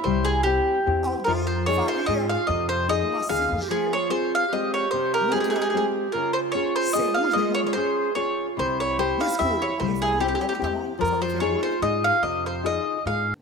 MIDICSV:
0, 0, Header, 1, 5, 480
1, 0, Start_track
1, 0, Key_signature, -4, "minor"
1, 0, Tempo, 406780
1, 59, Time_signature, 3, 2, 24, 8
1, 15744, End_track
2, 0, Start_track
2, 0, Title_t, "Mandolin"
2, 0, Program_c, 0, 25
2, 44, Note_on_c, 0, 72, 59
2, 291, Note_on_c, 0, 68, 79
2, 319, Note_off_c, 0, 72, 0
2, 506, Note_off_c, 0, 68, 0
2, 512, Note_on_c, 0, 67, 79
2, 1214, Note_off_c, 0, 67, 0
2, 1467, Note_on_c, 0, 70, 57
2, 1540, Note_off_c, 0, 70, 0
2, 1732, Note_on_c, 0, 72, 71
2, 1958, Note_off_c, 0, 72, 0
2, 1963, Note_on_c, 0, 73, 79
2, 2204, Note_off_c, 0, 73, 0
2, 2220, Note_on_c, 0, 72, 85
2, 2423, Note_off_c, 0, 72, 0
2, 2434, Note_on_c, 0, 75, 78
2, 2505, Note_off_c, 0, 75, 0
2, 2707, Note_on_c, 0, 77, 74
2, 2906, Note_off_c, 0, 77, 0
2, 2913, Note_on_c, 0, 75, 61
2, 3157, Note_off_c, 0, 75, 0
2, 3172, Note_on_c, 0, 72, 80
2, 3400, Note_off_c, 0, 72, 0
2, 3414, Note_on_c, 0, 75, 91
2, 3856, Note_off_c, 0, 75, 0
2, 3887, Note_on_c, 0, 77, 67
2, 4233, Note_off_c, 0, 77, 0
2, 4377, Note_on_c, 0, 68, 67
2, 4617, Note_off_c, 0, 68, 0
2, 4638, Note_on_c, 0, 73, 75
2, 4838, Note_off_c, 0, 73, 0
2, 4843, Note_on_c, 0, 72, 76
2, 5090, Note_off_c, 0, 72, 0
2, 5132, Note_on_c, 0, 77, 84
2, 5328, Note_off_c, 0, 77, 0
2, 5341, Note_on_c, 0, 75, 65
2, 5581, Note_off_c, 0, 75, 0
2, 5591, Note_on_c, 0, 73, 68
2, 5787, Note_off_c, 0, 73, 0
2, 5792, Note_on_c, 0, 72, 71
2, 6060, Note_off_c, 0, 72, 0
2, 6064, Note_on_c, 0, 70, 81
2, 6269, Note_off_c, 0, 70, 0
2, 6274, Note_on_c, 0, 68, 78
2, 6362, Note_off_c, 0, 68, 0
2, 6376, Note_on_c, 0, 68, 54
2, 6469, Note_off_c, 0, 68, 0
2, 6489, Note_on_c, 0, 68, 60
2, 6543, Note_off_c, 0, 68, 0
2, 6557, Note_on_c, 0, 68, 55
2, 6614, Note_off_c, 0, 68, 0
2, 6628, Note_on_c, 0, 68, 68
2, 6713, Note_off_c, 0, 68, 0
2, 6726, Note_on_c, 0, 68, 46
2, 6795, Note_off_c, 0, 68, 0
2, 6809, Note_on_c, 0, 68, 52
2, 6904, Note_off_c, 0, 68, 0
2, 7224, Note_on_c, 0, 70, 58
2, 7468, Note_off_c, 0, 70, 0
2, 7473, Note_on_c, 0, 72, 74
2, 7535, Note_off_c, 0, 72, 0
2, 7691, Note_on_c, 0, 73, 78
2, 7942, Note_off_c, 0, 73, 0
2, 7973, Note_on_c, 0, 72, 82
2, 8175, Note_off_c, 0, 72, 0
2, 8180, Note_on_c, 0, 75, 69
2, 8431, Note_on_c, 0, 77, 77
2, 8454, Note_off_c, 0, 75, 0
2, 8653, Note_on_c, 0, 75, 68
2, 8667, Note_off_c, 0, 77, 0
2, 8899, Note_off_c, 0, 75, 0
2, 8903, Note_on_c, 0, 73, 81
2, 8962, Note_off_c, 0, 73, 0
2, 9045, Note_on_c, 0, 73, 55
2, 9116, Note_off_c, 0, 73, 0
2, 9121, Note_on_c, 0, 72, 85
2, 9585, Note_off_c, 0, 72, 0
2, 9618, Note_on_c, 0, 73, 64
2, 9974, Note_off_c, 0, 73, 0
2, 10139, Note_on_c, 0, 72, 67
2, 10375, Note_off_c, 0, 72, 0
2, 10387, Note_on_c, 0, 73, 74
2, 10605, Note_off_c, 0, 73, 0
2, 10609, Note_on_c, 0, 72, 77
2, 10851, Note_off_c, 0, 72, 0
2, 10864, Note_on_c, 0, 77, 75
2, 11070, Note_off_c, 0, 77, 0
2, 11079, Note_on_c, 0, 76, 66
2, 11350, Note_on_c, 0, 73, 62
2, 11354, Note_off_c, 0, 76, 0
2, 11553, Note_off_c, 0, 73, 0
2, 11560, Note_on_c, 0, 72, 58
2, 11631, Note_off_c, 0, 72, 0
2, 11820, Note_on_c, 0, 68, 69
2, 12036, Note_off_c, 0, 68, 0
2, 12041, Note_on_c, 0, 67, 65
2, 12120, Note_off_c, 0, 67, 0
2, 12134, Note_on_c, 0, 67, 50
2, 12199, Note_off_c, 0, 67, 0
2, 12213, Note_on_c, 0, 67, 52
2, 12270, Note_off_c, 0, 67, 0
2, 12285, Note_on_c, 0, 67, 52
2, 12362, Note_off_c, 0, 67, 0
2, 12376, Note_on_c, 0, 67, 64
2, 12433, Note_off_c, 0, 67, 0
2, 12447, Note_on_c, 0, 67, 42
2, 12539, Note_off_c, 0, 67, 0
2, 12553, Note_on_c, 0, 67, 49
2, 12656, Note_off_c, 0, 67, 0
2, 12990, Note_on_c, 0, 70, 52
2, 13231, Note_off_c, 0, 70, 0
2, 13236, Note_on_c, 0, 72, 76
2, 13450, Note_off_c, 0, 72, 0
2, 13455, Note_on_c, 0, 73, 75
2, 13708, Note_off_c, 0, 73, 0
2, 13721, Note_on_c, 0, 72, 69
2, 13931, Note_off_c, 0, 72, 0
2, 13953, Note_on_c, 0, 75, 74
2, 14197, Note_off_c, 0, 75, 0
2, 14211, Note_on_c, 0, 77, 80
2, 14419, Note_off_c, 0, 77, 0
2, 14430, Note_on_c, 0, 75, 63
2, 14679, Note_off_c, 0, 75, 0
2, 14705, Note_on_c, 0, 72, 60
2, 14909, Note_off_c, 0, 72, 0
2, 14938, Note_on_c, 0, 75, 76
2, 15385, Note_off_c, 0, 75, 0
2, 15422, Note_on_c, 0, 77, 59
2, 15744, Note_off_c, 0, 77, 0
2, 15744, End_track
3, 0, Start_track
3, 0, Title_t, "Clarinet"
3, 0, Program_c, 1, 71
3, 0, Note_on_c, 1, 64, 82
3, 1184, Note_off_c, 1, 64, 0
3, 1529, Note_on_c, 1, 65, 77
3, 4116, Note_off_c, 1, 65, 0
3, 4273, Note_on_c, 1, 67, 59
3, 4354, Note_on_c, 1, 65, 79
3, 4372, Note_off_c, 1, 67, 0
3, 5286, Note_off_c, 1, 65, 0
3, 5293, Note_on_c, 1, 67, 82
3, 7233, Note_on_c, 1, 65, 80
3, 7250, Note_off_c, 1, 67, 0
3, 9157, Note_on_c, 1, 68, 101
3, 9175, Note_off_c, 1, 65, 0
3, 9624, Note_off_c, 1, 68, 0
3, 9631, Note_on_c, 1, 65, 68
3, 10111, Note_on_c, 1, 64, 78
3, 10129, Note_off_c, 1, 65, 0
3, 12693, Note_off_c, 1, 64, 0
3, 12980, Note_on_c, 1, 65, 78
3, 15622, Note_off_c, 1, 65, 0
3, 15744, End_track
4, 0, Start_track
4, 0, Title_t, "Nylon-string guitar"
4, 0, Program_c, 2, 24
4, 63, Note_on_c, 2, 55, 62
4, 524, Note_off_c, 2, 55, 0
4, 537, Note_on_c, 2, 60, 46
4, 545, Note_on_c, 2, 64, 45
4, 546, Note_on_c, 2, 67, 53
4, 919, Note_off_c, 2, 60, 0
4, 922, Note_off_c, 2, 64, 0
4, 924, Note_off_c, 2, 67, 0
4, 1015, Note_on_c, 2, 60, 39
4, 1023, Note_on_c, 2, 64, 33
4, 1025, Note_on_c, 2, 67, 46
4, 1396, Note_off_c, 2, 60, 0
4, 1401, Note_off_c, 2, 64, 0
4, 1402, Note_off_c, 2, 67, 0
4, 1499, Note_on_c, 2, 53, 66
4, 1956, Note_off_c, 2, 53, 0
4, 1978, Note_on_c, 2, 63, 50
4, 1983, Note_on_c, 2, 65, 42
4, 1989, Note_on_c, 2, 68, 54
4, 2352, Note_off_c, 2, 63, 0
4, 2355, Note_off_c, 2, 65, 0
4, 2359, Note_off_c, 2, 68, 0
4, 2450, Note_on_c, 2, 63, 40
4, 2457, Note_on_c, 2, 65, 37
4, 2465, Note_on_c, 2, 68, 42
4, 2827, Note_off_c, 2, 63, 0
4, 2832, Note_off_c, 2, 65, 0
4, 2836, Note_off_c, 2, 68, 0
4, 2917, Note_on_c, 2, 48, 57
4, 3381, Note_off_c, 2, 48, 0
4, 3404, Note_on_c, 2, 63, 51
4, 3407, Note_on_c, 2, 65, 40
4, 3419, Note_on_c, 2, 68, 54
4, 3788, Note_off_c, 2, 63, 0
4, 3789, Note_off_c, 2, 65, 0
4, 3797, Note_off_c, 2, 68, 0
4, 3885, Note_on_c, 2, 63, 41
4, 3889, Note_on_c, 2, 65, 31
4, 3893, Note_on_c, 2, 68, 43
4, 4271, Note_off_c, 2, 63, 0
4, 4272, Note_off_c, 2, 65, 0
4, 4277, Note_off_c, 2, 68, 0
4, 4370, Note_on_c, 2, 53, 61
4, 4831, Note_on_c, 2, 60, 43
4, 4836, Note_off_c, 2, 53, 0
4, 4844, Note_on_c, 2, 65, 37
4, 4849, Note_on_c, 2, 68, 47
4, 5225, Note_off_c, 2, 60, 0
4, 5233, Note_off_c, 2, 65, 0
4, 5234, Note_off_c, 2, 68, 0
4, 5337, Note_on_c, 2, 60, 38
4, 5343, Note_on_c, 2, 56, 35
4, 5346, Note_on_c, 2, 65, 32
4, 5719, Note_off_c, 2, 60, 0
4, 5723, Note_off_c, 2, 56, 0
4, 5723, Note_off_c, 2, 65, 0
4, 5816, Note_on_c, 2, 48, 62
4, 6276, Note_off_c, 2, 48, 0
4, 6297, Note_on_c, 2, 56, 44
4, 6297, Note_on_c, 2, 60, 42
4, 6303, Note_on_c, 2, 65, 41
4, 6673, Note_off_c, 2, 60, 0
4, 6675, Note_off_c, 2, 56, 0
4, 6675, Note_off_c, 2, 65, 0
4, 6771, Note_on_c, 2, 60, 38
4, 6777, Note_on_c, 2, 65, 32
4, 6782, Note_on_c, 2, 56, 41
4, 7151, Note_off_c, 2, 60, 0
4, 7151, Note_off_c, 2, 65, 0
4, 7156, Note_off_c, 2, 56, 0
4, 7250, Note_on_c, 2, 49, 65
4, 7706, Note_off_c, 2, 49, 0
4, 7726, Note_on_c, 2, 61, 44
4, 7727, Note_on_c, 2, 65, 44
4, 7736, Note_on_c, 2, 68, 52
4, 8102, Note_off_c, 2, 65, 0
4, 8103, Note_off_c, 2, 61, 0
4, 8109, Note_off_c, 2, 68, 0
4, 8200, Note_on_c, 2, 61, 41
4, 8204, Note_on_c, 2, 65, 37
4, 8205, Note_on_c, 2, 68, 44
4, 8581, Note_off_c, 2, 61, 0
4, 8581, Note_off_c, 2, 68, 0
4, 8582, Note_off_c, 2, 65, 0
4, 8676, Note_on_c, 2, 56, 66
4, 9139, Note_off_c, 2, 56, 0
4, 9162, Note_on_c, 2, 61, 38
4, 9170, Note_on_c, 2, 65, 38
4, 9172, Note_on_c, 2, 68, 49
4, 9544, Note_off_c, 2, 61, 0
4, 9549, Note_off_c, 2, 68, 0
4, 9550, Note_off_c, 2, 65, 0
4, 9623, Note_on_c, 2, 61, 37
4, 9629, Note_on_c, 2, 65, 34
4, 9633, Note_on_c, 2, 68, 43
4, 10017, Note_off_c, 2, 61, 0
4, 10019, Note_off_c, 2, 65, 0
4, 10022, Note_off_c, 2, 68, 0
4, 10111, Note_on_c, 2, 48, 57
4, 10584, Note_off_c, 2, 48, 0
4, 10596, Note_on_c, 2, 60, 47
4, 10601, Note_on_c, 2, 64, 36
4, 10608, Note_on_c, 2, 67, 48
4, 10986, Note_off_c, 2, 60, 0
4, 10988, Note_off_c, 2, 64, 0
4, 10993, Note_off_c, 2, 67, 0
4, 11076, Note_on_c, 2, 60, 36
4, 11083, Note_on_c, 2, 64, 35
4, 11085, Note_on_c, 2, 67, 47
4, 11467, Note_off_c, 2, 60, 0
4, 11467, Note_off_c, 2, 64, 0
4, 11471, Note_off_c, 2, 67, 0
4, 11575, Note_on_c, 2, 55, 51
4, 12028, Note_off_c, 2, 55, 0
4, 12033, Note_on_c, 2, 60, 41
4, 12039, Note_on_c, 2, 64, 39
4, 12041, Note_on_c, 2, 67, 50
4, 12421, Note_off_c, 2, 60, 0
4, 12424, Note_off_c, 2, 67, 0
4, 12425, Note_off_c, 2, 64, 0
4, 12492, Note_on_c, 2, 60, 39
4, 12499, Note_on_c, 2, 67, 43
4, 12502, Note_on_c, 2, 64, 35
4, 12888, Note_off_c, 2, 60, 0
4, 12890, Note_off_c, 2, 64, 0
4, 12891, Note_off_c, 2, 67, 0
4, 12964, Note_on_c, 2, 53, 60
4, 13445, Note_off_c, 2, 53, 0
4, 13461, Note_on_c, 2, 63, 47
4, 13470, Note_on_c, 2, 68, 55
4, 13471, Note_on_c, 2, 65, 39
4, 13850, Note_off_c, 2, 63, 0
4, 13853, Note_off_c, 2, 65, 0
4, 13856, Note_off_c, 2, 68, 0
4, 13944, Note_on_c, 2, 63, 44
4, 13950, Note_on_c, 2, 65, 35
4, 13952, Note_on_c, 2, 68, 44
4, 14335, Note_off_c, 2, 63, 0
4, 14336, Note_off_c, 2, 65, 0
4, 14338, Note_off_c, 2, 68, 0
4, 14434, Note_on_c, 2, 48, 54
4, 14906, Note_off_c, 2, 48, 0
4, 14906, Note_on_c, 2, 63, 43
4, 14916, Note_on_c, 2, 65, 42
4, 14920, Note_on_c, 2, 68, 51
4, 15306, Note_off_c, 2, 63, 0
4, 15308, Note_off_c, 2, 65, 0
4, 15308, Note_off_c, 2, 68, 0
4, 15408, Note_on_c, 2, 63, 31
4, 15413, Note_on_c, 2, 65, 30
4, 15417, Note_on_c, 2, 68, 38
4, 15744, Note_off_c, 2, 63, 0
4, 15744, Note_off_c, 2, 65, 0
4, 15744, Note_off_c, 2, 68, 0
4, 15744, End_track
5, 0, Start_track
5, 0, Title_t, "Upright bass"
5, 0, Program_c, 3, 32
5, 62, Note_on_c, 3, 36, 96
5, 682, Note_off_c, 3, 36, 0
5, 1027, Note_on_c, 3, 40, 80
5, 1333, Note_off_c, 3, 40, 0
5, 1503, Note_on_c, 3, 41, 83
5, 2116, Note_off_c, 3, 41, 0
5, 2453, Note_on_c, 3, 44, 77
5, 2759, Note_off_c, 3, 44, 0
5, 2934, Note_on_c, 3, 41, 94
5, 3555, Note_off_c, 3, 41, 0
5, 3893, Note_on_c, 3, 39, 74
5, 4126, Note_off_c, 3, 39, 0
5, 4146, Note_on_c, 3, 41, 72
5, 4344, Note_off_c, 3, 41, 0
5, 10130, Note_on_c, 3, 36, 75
5, 10755, Note_off_c, 3, 36, 0
5, 11097, Note_on_c, 3, 40, 81
5, 11406, Note_off_c, 3, 40, 0
5, 11568, Note_on_c, 3, 36, 87
5, 12189, Note_off_c, 3, 36, 0
5, 12526, Note_on_c, 3, 40, 77
5, 12836, Note_off_c, 3, 40, 0
5, 12997, Note_on_c, 3, 41, 94
5, 13619, Note_off_c, 3, 41, 0
5, 13945, Note_on_c, 3, 44, 81
5, 14261, Note_off_c, 3, 44, 0
5, 14425, Note_on_c, 3, 41, 77
5, 15062, Note_off_c, 3, 41, 0
5, 15403, Note_on_c, 3, 44, 75
5, 15727, Note_off_c, 3, 44, 0
5, 15744, End_track
0, 0, End_of_file